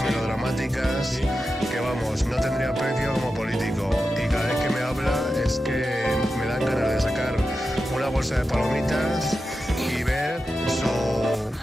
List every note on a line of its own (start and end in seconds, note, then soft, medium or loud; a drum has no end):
0.00 1.40 C2 medium
0.00 1.23 B3 medium
0.00 0.80 D4 soft
0.00 0.81 E4 medium
0.00 0.42 G4 medium
0.00 0.80 B4 medium
0.00 0.42 G5 loud
0.08 snare loud
0.08 closed hi-hat medium
0.28 muted clean electric guitar stroke soft
0.45 0.61 G3 medium
0.45 0.61 D4 medium
0.45 0.61 E4 medium
0.45 0.61 B4 medium
0.45 closed hi-hat medium
0.66 muted clean electric guitar stroke soft
0.84 0.99 G3 medium
0.84 1.00 D4 medium
0.84 1.15 E4 medium
0.84 1.00 E4 medium
0.84 1.00 B4 medium
0.84 1.15 E5 medium
0.84 kick medium
0.84 closed hi-hat medium
1.05 muted clean electric guitar stroke soft
1.22 1.34 G3 medium
1.22 1.58 B3 soft
1.22 1.35 D4 medium
1.22 1.58 D4 soft
1.22 1.35 E4 medium
1.22 1.58 E4 soft
1.22 1.96 F#4 medium
1.22 1.35 B4 medium
1.22 1.96 F#5 loud
1.22 kick medium
1.22 closed hi-hat medium
1.43 muted clean electric guitar stroke soft
1.43 closed hi-hat medium
1.60 1.96 G3 medium
1.60 1.97 D4 medium
1.60 1.97 E4 medium
1.60 1.97 B4 medium
1.60 snare medium
1.60 closed hi-hat medium
1.82 muted fingered electric bass stroke soft
1.82 closed hi-hat soft
1.99 2.32 D2 medium
1.99 muted clean electric guitar stroke soft
1.99 open hi-hat medium
2.20 muted clean electric guitar stroke soft
2.20 kick medium
2.37 2.70 B1 medium
2.37 3.50 A3 soft
2.37 3.50 D4 soft
2.37 3.89 E4 medium
2.37 3.50 F#4 medium
2.37 3.96 E5 loud
2.37 kick loud
2.37 closed hi-hat medium
2.76 2.91 A3 medium
2.76 2.92 D4 medium
2.76 2.92 F#4 medium
2.76 3.49 A4 medium
2.76 2.92 B4 medium
2.76 3.49 A5 loud
2.76 closed hi-hat medium
2.99 4.48 A1 medium
3.14 muted clean electric guitar stroke soft
3.14 snare loud
3.14 closed hi-hat medium
3.35 muted clean electric guitar stroke soft
3.52 3.74 A3 medium
3.52 3.73 D4 medium
3.52 3.72 F#4 medium
3.52 3.72 B4 medium
3.52 closed hi-hat medium
3.73 muted clean electric guitar stroke soft
3.91 4.29 D4 medium
3.91 4.22 E4 medium
3.91 4.49 D5 medium
3.91 4.23 E5 medium
3.91 muted clean electric guitar stroke soft
3.91 kick medium
3.91 closed hi-hat medium
4.12 muted clean electric guitar stroke medium
4.30 4.65 A3 soft
4.30 4.50 D4 soft
4.30 5.03 F#4 medium
4.30 4.65 F#4 soft
4.30 5.04 F#5 loud
4.30 kick medium
4.30 closed hi-hat medium
4.50 4.64 A3 medium
4.50 4.64 D4 medium
4.50 5.04 D4 medium
4.50 4.64 F#4 medium
4.50 4.64 B4 medium
4.50 5.03 D5 loud
4.50 closed hi-hat soft
4.68 muted clean electric guitar stroke soft
4.68 snare medium
4.68 closed hi-hat medium
4.89 5.05 B1 medium
4.89 closed hi-hat soft
5.06 5.39 D#2 medium
5.06 5.19 A3 medium
5.06 6.02 C4 medium
5.06 5.19 D4 medium
5.06 5.20 F#4 medium
5.06 5.20 B4 medium
5.06 6.03 C5 loud
5.06 kick medium
5.06 open hi-hat medium
5.27 muted clean electric guitar stroke soft
5.45 5.77 D2 medium
5.45 muted clean electric guitar stroke soft
5.45 kick medium
5.45 closed hi-hat medium
5.65 5.80 C4 medium
5.65 5.80 E4 medium
5.65 5.79 G4 medium
5.65 5.79 C5 medium
5.83 6.58 G4 medium
5.83 6.57 G5 loud
5.83 muted clean electric guitar stroke soft
5.83 closed hi-hat medium
6.04 7.56 D2 medium
6.04 6.58 C4 medium
6.04 6.63 C5 medium
6.04 muted clean electric guitar stroke soft
6.23 snare loud
6.23 closed hi-hat medium
6.43 muted clean electric guitar stroke soft
6.60 7.72 G3 medium
6.60 6.76 C4 medium
6.60 7.73 C4 soft
6.60 6.81 D4 medium
6.60 6.77 E4 medium
6.60 6.81 E4 medium
6.60 6.77 G4 medium
6.60 6.77 C5 medium
6.60 6.82 D5 medium
6.60 closed hi-hat medium
6.81 8.12 E4 medium
6.81 8.11 E5 medium
6.81 snare soft
6.99 7.15 C4 medium
6.99 7.30 E4 medium
6.99 7.15 E4 medium
6.99 7.15 G4 medium
6.99 7.16 C5 medium
6.99 7.30 E5 medium
6.99 kick medium
6.99 closed hi-hat medium
7.21 muted clean electric guitar stroke soft
7.38 7.50 C4 medium
7.38 7.50 E4 medium
7.38 8.11 G4 loud
7.38 7.51 G4 medium
7.38 7.51 C5 medium
7.38 8.11 F#5 loud
7.38 kick medium
7.38 closed hi-hat medium
7.59 muted clean electric guitar stroke soft
7.76 7.94 C2 medium
7.76 7.91 B3 medium
7.76 7.92 D#4 medium
7.76 7.92 F#4 medium
7.76 7.93 B4 medium
7.76 snare medium
7.76 closed hi-hat medium
7.91 8.12 C4 medium
7.91 8.13 E4 medium
7.91 8.13 G4 medium
7.91 8.13 C5 medium
8.15 8.47 D#2 medium
8.15 muted clean electric guitar stroke soft
8.15 kick medium
8.15 open hi-hat medium
8.36 muted clean electric guitar stroke soft
8.36 kick medium
8.52 9.16 D2 loud
8.52 9.47 A3 medium
8.52 9.47 D4 medium
8.52 9.48 E4 medium
8.52 9.48 G4 medium
8.52 8.85 A4 medium
8.52 9.48 C5 medium
8.52 8.85 A5 loud
8.52 kick loud
8.52 closed hi-hat medium
8.91 9.07 C4 medium
8.91 9.07 E4 medium
8.91 9.08 G4 medium
8.91 9.66 G4 medium
8.91 9.08 C5 medium
8.91 9.66 G5 medium
8.91 closed hi-hat medium
9.14 closed hi-hat soft
9.30 muted clean electric guitar stroke soft
9.30 snare loud
9.30 closed hi-hat medium
9.51 muted clean electric guitar stroke soft
9.51 muted fingered electric bass stroke soft
9.51 closed hi-hat soft
9.68 10.01 E2 medium
9.68 9.90 C4 medium
9.68 9.89 E4 medium
9.68 9.89 G4 medium
9.68 9.88 C5 medium
9.68 kick medium
9.68 closed hi-hat medium
9.89 muted clean electric guitar stroke soft
9.89 closed hi-hat medium
10.07 10.39 F#4 medium
10.07 10.39 F#5 medium
10.07 muted clean electric guitar stroke soft
10.07 kick medium
10.07 closed hi-hat medium
10.28 muted clean electric guitar stroke soft
10.46 10.78 E2 medium
10.46 11.19 E4 medium
10.46 11.19 E5 loud
10.46 closed hi-hat medium
10.66 10.80 C4 medium
10.66 10.80 E4 medium
10.66 10.80 G4 medium
10.66 10.80 C5 medium
10.66 closed hi-hat medium
10.83 11.16 C2 medium
10.83 11.08 A3 medium
10.83 11.09 D4 medium
10.83 11.09 E4 medium
10.83 11.10 G4 medium
10.83 11.10 C5 medium
10.83 muted clean electric guitar stroke soft
10.83 snare loud
10.83 closed hi-hat medium
11.22 11.35 A3 medium
11.22 11.35 C4 medium
11.22 11.35 D4 medium
11.22 11.35 E4 medium
11.22 11.35 G4 medium
11.22 11.35 C5 medium
11.22 11.35 D5 medium
11.22 open hi-hat medium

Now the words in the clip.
melodramáticas, que vamos, no tendría precio como político. Y cada vez que me habla es que me dan ganas de sacar una bolsa de palomitas y ver su